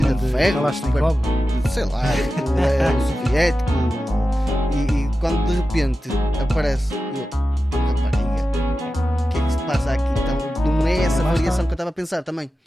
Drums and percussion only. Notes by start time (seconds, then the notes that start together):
0.02 kick, cross-stick, closed hi-hat
0.28 closed hi-hat
0.44 kick, closed hi-hat
0.68 closed hi-hat
0.84 closed hi-hat
1.10 closed hi-hat
1.24 closed hi-hat
1.49 closed hi-hat
1.65 kick, cross-stick, closed hi-hat
1.90 closed hi-hat
2.06 closed hi-hat
2.31 closed hi-hat
2.46 closed hi-hat
2.69 closed hi-hat
2.86 closed hi-hat
3.10 closed hi-hat
3.25 kick, cross-stick, closed hi-hat
3.50 closed hi-hat
3.68 kick, closed hi-hat
3.91 closed hi-hat
4.07 closed hi-hat
4.32 closed hi-hat
4.47 closed hi-hat
4.72 closed hi-hat
4.89 kick, cross-stick, closed hi-hat
5.13 closed hi-hat
5.29 closed hi-hat
5.54 closed hi-hat
5.70 closed hi-hat
5.94 closed hi-hat
6.11 closed hi-hat
6.34 closed hi-hat
6.50 kick, cross-stick, closed hi-hat
6.76 closed hi-hat
6.93 closed hi-hat
7.16 closed hi-hat
7.32 closed hi-hat
7.57 closed hi-hat
7.72 closed hi-hat
7.97 closed hi-hat
8.13 kick, cross-stick, closed hi-hat
8.37 closed hi-hat
8.54 closed hi-hat
8.79 closed hi-hat
8.95 closed hi-hat
9.18 closed hi-hat
9.35 closed hi-hat
9.58 closed hi-hat
9.74 kick, cross-stick, closed hi-hat
9.99 closed hi-hat
10.16 kick, closed hi-hat
10.40 closed hi-hat
10.55 closed hi-hat
10.81 closed hi-hat
10.95 closed hi-hat
11.20 closed hi-hat
11.36 kick, cross-stick, closed hi-hat
11.61 closed hi-hat